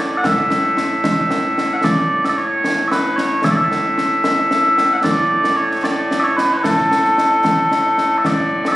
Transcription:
Already playing: A2 A3
0.00 D5
0.17 F#5
0.24 E5, concert bass drum, snare
0.50 snare
0.77 snare
1.04 concert bass drum, snare
1.31 snare
1.58 snare
1.73 E5 F#5
1.84 D5, concert bass drum, snare
2.24 E5, snare
2.30 D5
2.37 C#5
2.64 snare
2.88 B4 E5, snare
3.16 C#5, snare
3.44 E5, concert bass drum, snare
3.51 D5
3.57 E5
3.72 snare
3.98 snare
4.24 snare
4.51 snare
4.78 snare
4.93 F#5
4.97 E5
5.04 D5, concert bass drum, snare
5.44 snare
5.56 C#5
5.71 snare
5.84 D5, snare
6.11 snare
6.20 C#5 E5
6.37 B4, snare
6.54 B4 C#5
6.64 A4, concert bass drum, snare
6.78 snare
6.91 snare
7.05 snare
7.18 snare
7.45 concert bass drum, snare
7.71 snare
7.98 snare
8.18 E5
8.25 D5, concert bass drum, snare
8.65 E5, snare

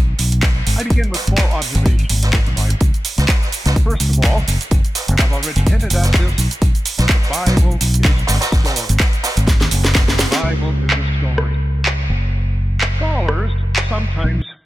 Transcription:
Already playing: B1
0.18 B1, closed hi-hat, open hi-hat
0.32 closed hi-hat
0.43 kick, snare, clap, closed hi-hat
0.67 G#1, closed hi-hat, open hi-hat
0.80 closed hi-hat
0.90 G#1, kick, closed hi-hat
1.04 closed hi-hat
1.14 snare, closed hi-hat, open hi-hat
1.27 G#1, closed hi-hat
1.38 kick, snare, clap, closed hi-hat
1.51 closed hi-hat
1.62 closed hi-hat, open hi-hat
1.75 G#1, closed hi-hat
1.86 kick, closed hi-hat
1.99 closed hi-hat
2.09 G#1, closed hi-hat, open hi-hat
2.23 snare, closed hi-hat
2.33 kick, snare, clap, closed hi-hat
2.46 B1, closed hi-hat
2.57 G#1, closed hi-hat, open hi-hat
2.70 closed hi-hat
2.80 C#2, kick, closed hi-hat, cabasa
2.94 closed hi-hat, cabasa
3.05 closed hi-hat, open hi-hat, cabasa
3.18 C#2, snare, closed hi-hat, cabasa
3.29 kick, snare, clap, closed hi-hat, cabasa
3.42 snare, cabasa
3.52 closed hi-hat, open hi-hat, cabasa
3.66 C#2, snare, closed hi-hat, cabasa
3.76 kick, closed hi-hat, cabasa
3.90 cabasa
4.00 C#2, closed hi-hat, open hi-hat, cabasa
4.13 closed hi-hat, cabasa
4.24 kick, snare, clap, closed hi-hat, cabasa
4.38 cabasa
4.48 F#1, closed hi-hat, open hi-hat, cabasa
4.61 closed hi-hat, cabasa
4.71 F#1, kick, closed hi-hat, cabasa
4.85 closed hi-hat, cabasa
4.95 snare, closed hi-hat, open hi-hat, cabasa
5.08 F#1, closed hi-hat, cabasa
5.19 kick, snare, clap, closed hi-hat, cabasa
5.33 cabasa
5.43 closed hi-hat, open hi-hat, cabasa
5.56 F#1, closed hi-hat, cabasa
5.66 kick, closed hi-hat, cabasa
5.79 closed hi-hat, cabasa
5.90 F#1, closed hi-hat, open hi-hat, cabasa
6.03 snare, closed hi-hat, cabasa
6.14 kick, snare, clap, closed hi-hat, cabasa
6.28 cabasa
6.38 B1, closed hi-hat, open hi-hat, cabasa
6.51 closed hi-hat, cabasa
6.62 B1, kick, closed hi-hat, cabasa
6.75 closed hi-hat, cabasa
6.85 closed hi-hat, open hi-hat, cabasa
6.98 B1, snare, closed hi-hat, cabasa
7.09 kick, snare, clap, closed hi-hat, cabasa
7.22 snare, cabasa
7.33 closed hi-hat, open hi-hat, cabasa
7.46 B1, snare, closed hi-hat, cabasa
7.57 kick, closed hi-hat, cabasa
7.71 cabasa
7.81 B1, closed hi-hat, open hi-hat, cabasa
7.94 closed hi-hat, cabasa
8.04 kick, snare, clap, closed hi-hat, cabasa
8.19 cabasa
8.27 G#1, snare, closed hi-hat, open hi-hat, cabasa
8.41 snare, closed hi-hat, cabasa
8.52 G#1, kick, snare, closed hi-hat, cabasa
8.64 snare, closed hi-hat, cabasa
8.76 snare, closed hi-hat, open hi-hat, cabasa
8.89 G#1, closed hi-hat, cabasa
8.99 kick, snare, clap, closed hi-hat, cabasa
9.13 closed hi-hat, cabasa
9.23 snare, closed hi-hat, open hi-hat, cabasa
9.37 G#1, closed hi-hat, cabasa
9.47 kick, snare, closed hi-hat, cabasa
9.61 D#2, snare, closed hi-hat, cabasa
9.71 F#1, closed hi-hat, open hi-hat, cabasa
9.84 snare, closed hi-hat, cabasa
9.95 kick, snare, clap, closed hi-hat, cabasa
10.08 snare, cabasa
10.18 snare, closed hi-hat, open hi-hat, cabasa
10.32 snare, closed hi-hat, cabasa
10.43 C#2
10.90 clap
11.38 cross-stick
11.86 clap
12.09 F#1
12.81 clap
13.29 cross-stick
13.76 clap
14.24 B1

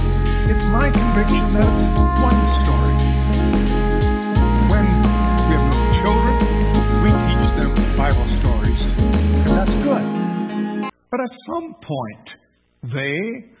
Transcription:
Already playing: F1 G#3 C4 D#4 F4 G#4
0.13 tambourine
0.26 ride, tambourine
0.46 kick, tambourine
0.60 ride, tambourine
0.80 snare, tambourine
0.94 D#1 F4, snare, ride, tambourine
1.15 snare, tambourine
1.27 G#3 C4 D#4 F4, ride, tambourine
1.32 F4
1.50 tambourine
1.58 G#3 C4, kick, ride
1.63 F1 D#4 F4, tambourine
1.68 F4
1.83 tambourine
1.96 C2, kick, ride, tambourine
2.16 ride, tambourine
2.30 snare, ride, tambourine
2.51 snare, tambourine
2.65 ride, tambourine
2.86 tambourine
2.99 ride, tambourine
3.20 tambourine
3.30 G#3 C4, ride
3.34 D#4, tambourine
3.39 F4
3.53 F1, snare, tambourine
3.66 G#4, ride, tambourine
3.89 tambourine
4.01 kick, ride, tambourine
4.22 tambourine
4.32 A#1 G#3 A#3 A#4, kick, ride, tambourine
4.38 C#4 F4
4.55 snare, tambourine
4.69 G#4, kick, ride, tambourine
4.90 tambourine
5.03 F4, snare, ride, tambourine
5.24 snare, tambourine
5.38 snare, ride, tambourine
5.59 tambourine
5.72 A#4, ride, tambourine
5.91 kick, tambourine
6.06 ride, tambourine
6.27 snare, tambourine
6.40 G#1, snare, ride, tambourine
6.61 snare, tambourine
6.73 G#3 A#3 C#4 G#4, ride, tambourine
6.78 F4
6.94 tambourine
7.05 A#1 G#3 A#3, kick, ride, tambourine
7.12 C#4 F4
7.29 tambourine
7.42 F1, kick, ride, tambourine
7.62 ride, tambourine
7.76 snare, ride, tambourine
7.96 snare, tambourine
8.10 kick, ride, tambourine
8.32 snare, tambourine
8.45 kick, ride, tambourine
8.64 kick, ride, tambourine
8.79 snare, tambourine
8.97 A#1 G#3 A#3 C#4, kick, ride, tambourine
9.02 G#4
9.13 D#2, snare, ride, tambourine
9.34 snare, tambourine
9.46 F1 G#3 A#3 C#4, ride, tambourine
9.51 F4
9.66 snare, ride, tambourine
9.78 D#3 G#3 C4 G#5
9.85 D#4 F4
10.15 F3
10.49 G#3
10.83 C4

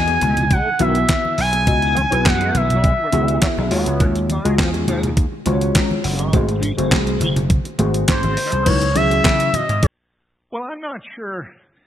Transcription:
Already playing: E2 B3 E4 F#4 D#5 G#5
0.07 B3 E4 G#4, closed hi-hat
0.21 C#2, muted clean electric guitar stroke, closed hi-hat, muted conga, high conga, low conga
0.37 muted clean electric guitar stroke, closed hi-hat, low conga
0.51 F#5, muted clean electric guitar stroke, kick, closed hi-hat, high conga
0.66 muted clean electric guitar stroke
0.79 B1 B3 E4 F#4 E5, closed hi-hat, high conga
0.95 B3 E4 F#4, closed hi-hat
1.09 F#4, kick, snare, clap, closed hi-hat
1.24 muted clean electric guitar stroke, high conga
1.38 B1 G#5, muted clean electric guitar stroke, open hi-hat, muted conga
1.53 B3 E4 G#4, closed hi-hat
1.67 C#2 B3 E4 F#4 D#5, kick, closed hi-hat, low conga
1.82 muted clean electric guitar stroke, closed hi-hat
1.96 muted clean electric guitar stroke, closed hi-hat, muted conga, high conga
2.11 B1 B3 E4 F#4 G#4 B4, closed hi-hat
2.25 F#2 F#5, muted clean electric guitar stroke, kick, snare, clap, closed hi-hat
2.40 B3 E4 G#4, closed hi-hat
2.54 B1 E5, muted clean electric guitar stroke, closed hi-hat, muted conga, high conga, low conga
2.70 muted clean electric guitar stroke, closed hi-hat, low conga
2.83 muted clean electric guitar stroke, kick, closed hi-hat, high conga
2.99 muted clean electric guitar stroke
3.12 C#2 B3 E4 F#4 G#4, closed hi-hat, muted conga, high conga
3.27 B3 E4 F#4, closed hi-hat
3.41 B3 E4 F#4, kick, snare, clap, closed hi-hat
3.57 B1, muted clean electric guitar stroke, high conga
3.71 D#2 G#3 F4 F#4 C#5, open hi-hat, muted conga
3.86 C#2 G#3 C#4 G#4, closed hi-hat
4.00 D#2 G#3 C#4 F#4, kick, closed hi-hat, muted conga, low conga
4.15 muted clean electric guitar stroke, closed hi-hat
4.29 muted clean electric guitar stroke, closed hi-hat, high conga
4.45 C#2 G#3 C#4 F4 F#4 G#4, closed hi-hat
4.58 E2, kick, snare, clap, closed hi-hat
4.74 G#3 C#4 G#4, closed hi-hat
4.88 D#2, muted clean electric guitar stroke, closed hi-hat, muted conga, high conga, low conga
5.03 muted clean electric guitar stroke, closed hi-hat, low conga
5.17 muted clean electric guitar stroke, kick, closed hi-hat, high conga
5.32 muted clean electric guitar stroke
5.46 C#2 G#3 C#4 F4 F#4 C5, closed hi-hat, muted conga, high conga
5.53 C#5
5.61 G#3 C#4 F#4, closed hi-hat
5.75 G#3 C#4 F#4 A#5, kick, snare, clap, closed hi-hat
5.90 muted clean electric guitar stroke, high conga
6.04 F#1 F#5, muted clean electric guitar stroke, open hi-hat, muted conga
6.19 G#3 C#4 G#4 D#5, closed hi-hat
6.33 G#1 A3 C4 F#4 G#4 C5, kick, closed hi-hat, low conga
6.48 muted clean electric guitar stroke, closed hi-hat
6.62 muted clean electric guitar stroke, closed hi-hat, high conga
6.77 F#1 A3 C4 F#4 G#4 C5, closed hi-hat
6.91 C2, kick, snare, clap, closed hi-hat
7.07 A3 C4 G#4, closed hi-hat
7.20 F#1, muted clean electric guitar stroke, closed hi-hat, muted conga, high conga, low conga
7.36 muted clean electric guitar stroke, closed hi-hat, low conga
7.49 muted clean electric guitar stroke, kick, closed hi-hat, muted conga, high conga
7.65 muted clean electric guitar stroke, closed hi-hat
7.79 G#1 A3 C4 F#4 G#4 C5, closed hi-hat, muted conga, high conga
7.94 A3 C4 F#4, closed hi-hat
8.08 G#2 A3 C4 F#4 C5, kick, snare, clap, closed hi-hat
8.23 G#1, muted clean electric guitar stroke, closed hi-hat, high conga
8.37 muted clean electric guitar stroke, open hi-hat
8.52 C2 A3 C4 G#4, closed hi-hat
8.66 C#2 F#3 B3 D#4 E4 F#4 B4 C#5, kick, closed hi-hat, crash, muted conga, low conga
8.81 muted clean electric guitar stroke, closed hi-hat
8.95 C#2 F#3 C#4 E4 G#4 E5, muted clean electric guitar stroke, closed hi-hat, muted conga, high conga
9.11 B3 E4 F#4, closed hi-hat
9.24 C#3, kick, snare, clap, closed hi-hat
9.40 muted clean electric guitar stroke, closed hi-hat
9.54 B3 E4 F#4 D#5, closed hi-hat, high conga, low conga
9.69 G#2, muted clean electric guitar stroke, closed hi-hat
9.83 F#3 D#4 E4 G#4 C#5, muted clean electric guitar stroke, kick, closed hi-hat, muted conga

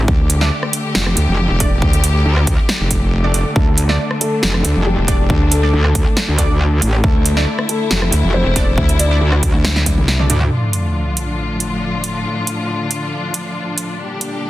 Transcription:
Already playing: D3 A3
0.08 D2 G4, kick
0.30 closed hi-hat
0.41 A3 D4 D5, snare
0.63 cross-stick
0.73 closed hi-hat
0.95 F1, snare
1.06 cross-stick
1.17 D2, closed hi-hat
1.28 F1
1.50 E1
1.60 A3 D4 D5, kick, closed hi-hat
1.82 D2, kick
1.93 closed hi-hat
2.04 closed hi-hat
2.26 D2
2.37 cross-stick
2.47 kick, closed hi-hat
2.69 cross-stick, snare
2.80 F1
2.91 kick, closed hi-hat
3.24 A3 D4 D5
3.34 A3 D4 D5, closed hi-hat
3.56 D2 A3 D4 A4, kick
3.78 closed hi-hat
3.89 A3 D4 D5, snare
4.11 cross-stick
4.21 A3 A4, closed hi-hat
4.43 F1, snare
4.54 cross-stick
4.65 D2, closed hi-hat
4.76 F1
4.86 G3 G4
4.98 E1
5.08 A3 D4 D5, kick, closed hi-hat
5.30 D2, kick
5.52 A3 A4, closed hi-hat
5.63 A3 D4 D5
5.73 D2
5.85 cross-stick
5.95 kick, closed hi-hat
6.17 cross-stick, snare
6.28 D2
6.38 A3 D4 D5, kick, closed hi-hat
6.50 D2
6.82 A1, closed hi-hat
7.04 D2 A3 E4 A4, kick
7.26 closed hi-hat
7.37 A3 D4 D5, snare
7.59 cross-stick
7.69 A3 A4, closed hi-hat
7.91 F1, snare
8.02 cross-stick
8.12 D2, closed hi-hat
8.24 F1
8.34 C4 C5
8.46 E1
8.56 A3 D4 D5, kick, closed hi-hat
8.78 D2, kick
8.89 closed hi-hat
8.99 D4 D5, closed hi-hat
9.11 A3 D4 D5
9.21 D2
9.32 cross-stick
9.43 kick, closed hi-hat
9.54 D2
9.65 cross-stick, snare, high tom
9.76 snare
9.86 kick, closed hi-hat, high tom
9.98 C2, mid tom
10.08 snare
10.19 A3 D4 D5, mid tom
10.30 D2 A3 D4 D5, closed hi-hat, mid tom
10.41 mid tom
10.51 A2 D3 F3 D4 F4, sub drop
10.73 closed hi-hat
11.17 closed hi-hat
11.60 closed hi-hat
12.04 closed hi-hat
12.47 closed hi-hat
12.91 closed hi-hat
13.34 closed hi-hat
13.78 closed hi-hat
13.99 A#2 D3 G3 G4
14.21 closed hi-hat

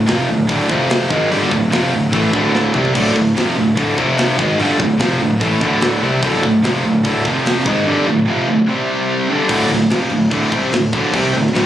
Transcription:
0.06 F1 F2 C3 F3, snare, open hi-hat
0.28 D1 D2 A2
0.49 D1 D2 A2 D3, kick, open hi-hat
0.70 F1 F2 C3 F3, kick
0.90 snare, open hi-hat
1.10 G#1 G#2 D#3 G#3, kick
1.31 G1 G2 D3 G3, open hi-hat
1.43 snare
1.51 D1 D2 A2, kick
1.72 F1 F2 C3 F3, snare, open hi-hat
1.91 D1 D2 A2
2.12 A1 A2 E3 A3, kick, open hi-hat
2.33 D1 D2 A2 D3, kick
2.55 snare
2.73 C2 C3 G3 C4, mid tom
2.85 floor tom
2.95 D1 D2 A2 D3, kick, crash
3.07 snare
3.16 D1 D2 A2, kick
3.36 F1 F2 C3 F3, snare, open hi-hat
3.57 D1 D2 A2
3.77 D1 D2 A2 D3, kick, open hi-hat
3.98 F1 F2 C3 F3, kick
4.18 snare, open hi-hat
4.38 G#1 G#2 D#3 G#3, kick
4.59 G1 G2 D3 G3, open hi-hat
4.79 D1 D2 A2, kick
4.99 F1 F2 C3 F3, snare, open hi-hat
5.20 D1 D2 A2
5.40 A1 A2 E3 A3, kick, open hi-hat
5.61 D1 D2 A2 D3, kick
5.81 snare, open hi-hat
6.02 C2 C3 G3 C4
6.22 D1 D2 A2 D3, kick, open hi-hat
6.34 snare
6.43 D1 D2 A2, kick
6.62 F1 F2 C3 F3, snare, open hi-hat
6.82 D1 D2 A2
7.04 D1 D2 A2 D3, kick, open hi-hat
7.25 F1 F2 C3 F3, kick, snare
7.46 snare, open hi-hat
7.65 G#1 G#2 D#3 G#3, kick
7.88 G2 D3 G3
8.07 D2 A2
8.28 F2 C3 F3
8.48 D2 A2
8.69 C3 G3 C4
9.29 G2 D3 G3
9.49 D1 D2 A2 D3, kick, crash
9.69 D1 D2 A2, crash
9.81 snare
9.89 F1 F2 C3 F3, snare, crash
10.09 D1 D2 A2, crash
10.30 D1 D2 A2 D3, kick, crash
10.52 C2 C3 G3 C4, kick, crash
10.71 D1 D2 A2, snare, crash
10.93 D1 D2 A2 D3, kick, crash
11.13 C2 C3 G3 C4, kick, crash
11.33 D1 D2 A2, crash
11.47 snare
11.53 D1 D2 A2 D3, snare, crash

